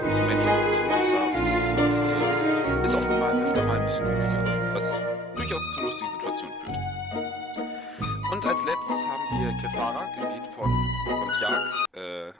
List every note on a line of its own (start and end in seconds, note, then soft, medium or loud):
0.01 0.39 G#1 medium
0.01 1.05 D#3 medium
0.01 0.45 D#4 medium
0.01 0.91 F4 medium
0.01 1.06 B4 medium
0.01 0.45 D#5 medium
0.01 1.31 G#5 medium
0.46 0.90 G#4 medium
0.46 0.55 B4 soft
0.46 0.55 D#5 soft
0.46 0.89 G#5 medium
0.46 0.55 G#5 medium
0.89 1.35 D#4 medium
0.89 1.33 F#4 medium
0.89 0.98 B4 medium
0.89 0.98 D#5 medium
0.89 0.99 D#5 soft
0.89 1.33 F#5 medium
0.89 0.99 G#5 soft
1.33 1.70 A#1 medium
1.33 2.67 D3 medium
1.33 1.77 D4 medium
1.33 1.76 F4 medium
1.33 3.56 A#4 medium
1.33 2.63 F5 medium
1.33 1.77 F5 medium
1.77 2.20 D4 medium
1.77 2.20 F4 medium
1.77 1.85 A#4 soft
1.77 1.85 D5 medium
1.77 2.21 D5 medium
1.77 1.85 F5 medium
2.20 2.43 F4 medium
2.20 2.66 G#4 medium
2.20 2.28 A#4 soft
2.20 2.29 D5 soft
2.20 2.43 F5 medium
2.20 2.30 F5 soft
2.43 2.65 D#4 medium
2.43 2.65 D#5 medium
2.64 3.02 B1 medium
2.64 3.99 D#3 medium
2.64 2.73 C#4 medium
2.64 3.26 F#4 medium
2.64 2.72 C#5 medium
2.64 3.55 F#5 medium
2.87 3.09 B3 medium
2.87 3.09 B4 medium
3.09 3.17 A#3 medium
3.09 3.17 F#4 soft
3.09 3.17 A#4 soft
3.09 3.32 A#4 medium
3.09 3.19 D#5 soft
3.31 3.43 B3 medium
3.31 3.43 B4 soft
3.43 3.49 C#4 medium
3.43 3.54 C#5 soft
3.54 3.92 G#1 medium
3.54 3.62 B3 medium
3.54 3.62 G#4 soft
3.54 4.00 G#4 soft
3.54 3.96 B4 medium
3.54 3.62 B4 soft
3.54 3.62 B4 medium
3.54 4.00 D#5 soft
3.54 3.64 D#5 soft
3.77 3.86 G#3 medium
3.77 3.99 G#4 soft
3.99 4.38 A#1 soft
3.99 5.12 A#2 soft
3.99 4.45 F#3 medium
3.99 4.45 F#4 medium
3.99 5.11 A#4 soft
3.99 5.12 A#4 medium
3.99 4.41 D5 soft
4.45 5.15 F3 soft
4.45 4.53 F4 soft
4.45 5.13 F4 soft
4.45 4.53 A#4 soft
4.45 4.54 D5 soft
4.45 4.51 F5 medium
4.91 4.99 F4 soft
4.91 4.99 A#4 soft
4.91 5.00 A#4 soft
4.91 5.14 D5 soft
4.91 5.00 D5 soft
5.37 5.72 D#2 medium
5.37 5.99 D#6 soft
5.37 5.99 D#6 medium
5.81 6.14 D#4 soft
5.81 6.14 F#4 soft
5.81 6.14 A#4 soft
5.81 6.14 D#5 soft
6.02 6.23 A#5 medium
6.02 6.11 A#5 medium
6.25 6.58 D#4 soft
6.25 6.58 F#4 soft
6.25 6.58 A#4 soft
6.25 6.58 D#5 soft
6.25 6.66 G#5 soft
6.25 6.68 G#5 medium
6.68 7.04 F#1 soft
6.68 7.04 F#2 medium
6.68 7.75 F#5 soft
6.68 7.77 F#5 medium
7.14 7.47 A#3 soft
7.14 7.47 D#4 soft
7.14 7.47 A#4 soft
7.14 7.47 D#5 soft
7.58 7.91 A#3 soft
7.58 7.91 D#4 medium
7.58 7.91 A#4 soft
7.58 7.91 D#5 soft
8.01 8.36 G#1 medium
8.01 8.37 G#2 medium
8.01 8.22 D#6 medium
8.01 8.10 D#6 medium
8.24 8.32 B5 medium
8.24 8.45 B5 medium
8.45 8.78 B3 soft
8.45 8.78 D#4 soft
8.45 8.79 G#4 medium
8.45 8.79 D#5 soft
8.45 8.53 C#6 medium
8.45 8.66 C#6 medium
8.67 8.75 B5 medium
8.67 8.88 B5 medium
8.89 9.22 B3 soft
8.89 9.22 D#4 soft
8.89 9.22 G#4 medium
8.89 9.22 D#5 medium
8.89 9.32 A#5 medium
8.89 9.30 A#5 medium
9.32 9.67 B1 medium
9.32 9.67 B2 medium
9.32 10.38 G#5 soft
9.32 10.42 G#5 medium
9.77 10.09 B3 medium
9.77 10.09 D#4 medium
9.77 10.09 G#4 medium
9.77 10.10 D#5 medium
10.21 10.53 B3 medium
10.21 10.53 D#4 medium
10.21 10.54 G#4 medium
10.21 10.54 D#5 medium
10.63 10.99 B1 medium
10.63 10.99 B2 medium
10.63 11.25 B5 medium
10.63 11.26 B5 medium
11.08 11.41 B3 medium
11.08 11.41 F#4 medium
11.08 11.41 G#4 medium
11.08 11.41 D#5 medium
11.29 11.50 F#6 medium
11.29 11.52 F#6 medium
11.51 11.84 B3 medium
11.51 11.84 F#4 medium
11.51 11.85 G#4 medium
11.51 11.85 D#5 medium
11.51 11.74 F6 medium
11.51 11.72 F6 medium
11.74 11.85 D#6 medium